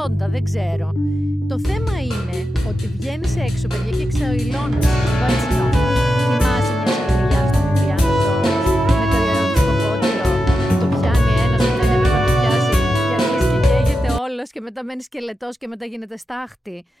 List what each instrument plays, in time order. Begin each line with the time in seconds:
0.04 fingered electric bass G1, tine electric piano E4
0.28 tine electric piano E4
0.73 tine electric piano G4
0.96 tine electric piano D4
1.42 tine electric piano D4
1.65 fingered electric bass E1, tine electric piano E4, kick, closed hi-hat
1.87 tine electric piano E4, kick, closed hi-hat
2.11 cross-stick, closed hi-hat
2.33 tine electric piano F#4, closed hi-hat
2.55 tine electric piano E4, kick, closed hi-hat
2.79 closed hi-hat
3.00 tine electric piano E4, closed hi-hat
3.22 fingered electric bass B1, tine electric piano E4, kick, closed hi-hat
3.45 tine electric piano E4, closed hi-hat
3.71 cross-stick, closed hi-hat
3.90 tine electric piano F#4, kick, closed hi-hat
4.14 tine electric piano D4, kick, closed hi-hat
4.39 closed hi-hat
4.50 snare
4.60 tine electric piano D4, mid tom
4.72 floor tom
4.82 fingered electric bass B1, tonewheel organ B2 D3 A3 C#5, trombone D4, tine electric piano E4, trumpet F#4, kick, crash, shaker
5.05 tine electric piano E4, trumpet A4, closed hi-hat
5.28 trombone C#4, snare, closed hi-hat
5.50 fingered electric bass B1, tine electric piano F#4, kick, closed hi-hat, shaker
5.72 fingered electric bass D2, tine electric piano C#4, trumpet B4, kick, closed hi-hat
5.96 fingered electric bass B2, trombone D4, kick, snare, closed hi-hat, shaker
6.17 tine electric piano C#4, closed hi-hat, shaker
6.40 fingered electric bass F#2, tine electric piano E4, trumpet A4, kick, closed hi-hat, shaker
6.63 tine electric piano E4, closed hi-hat
6.86 trumpet F#4, snare, closed hi-hat
7.08 fingered electric bass B1, tine electric piano F#4, kick, closed hi-hat
7.31 fingered electric bass B1, tine electric piano C#4, trombone C#4, kick, closed hi-hat
7.53 fingered electric bass G1, trombone D4, kick, closed hi-hat, shaker
7.75 tine electric piano C#4, closed hi-hat, shaker
7.97 fingered electric bass F#1, tonewheel organ F#3 C#4 E4 A4, tine electric piano E4, trombone E4, kick, closed hi-hat, shaker
8.01 trumpet B4
8.20 tine electric piano E4, closed hi-hat
8.43 trumpet A4, snare, closed hi-hat
8.65 fingered electric bass F#1, tine electric piano F#4, kick, closed hi-hat, shaker
8.88 fingered electric bass A1, tine electric piano C#4, trumpet C#5, kick, closed hi-hat
9.11 fingered electric bass F#2, kick, closed hi-hat, shaker
9.34 tine electric piano C#4, closed hi-hat, shaker
9.55 fingered electric bass C#2, tine electric piano E4, trumpet B4, kick, closed hi-hat, shaker
9.79 tine electric piano E4, closed hi-hat, shaker
10.01 trumpet A4, snare, closed hi-hat
10.24 fingered electric bass F#1, tine electric piano F#4, kick, snare, closed hi-hat, shaker
10.46 fingered electric bass F#1, tine electric piano C#4, trombone F#4, kick, snare
10.58 snare
10.70 fingered electric bass F#2, high tom, shaker
10.81 mid tom
10.92 tine electric piano C#4, mid tom
11.03 floor tom
11.14 fingered electric bass B1, tonewheel organ B2 D3 A3 B4, tine electric piano E4, trombone F#4, trumpet C#5, kick, closed hi-hat, shaker
11.36 tine electric piano E4, closed hi-hat
11.59 trumpet B4, snare, closed hi-hat
11.80 fingered electric bass B1, tine electric piano F#4, trumpet C#5, kick, snare, closed hi-hat, shaker
12.05 fingered electric bass D2, tine electric piano C#3, trumpet D5, kick, closed hi-hat
12.28 fingered electric bass B2, kick, closed hi-hat, shaker
12.49 tine electric piano C#4, snare, closed hi-hat, shaker
12.72 fingered electric bass F#2, tine electric piano E4, trumpet C#5, kick, closed hi-hat, shaker
12.94 trombone E4, tine electric piano E4, closed hi-hat
13.19 trumpet B4, snare, closed hi-hat
13.40 fingered electric bass B1, tine electric piano F#4, kick, closed hi-hat, shaker
13.62 fingered electric bass B1, trombone D4, tine electric piano C#5, kick, closed hi-hat
13.85 fingered electric bass C2, kick, closed hi-hat, shaker
14.08 tine electric piano C#4, closed hi-hat, shaker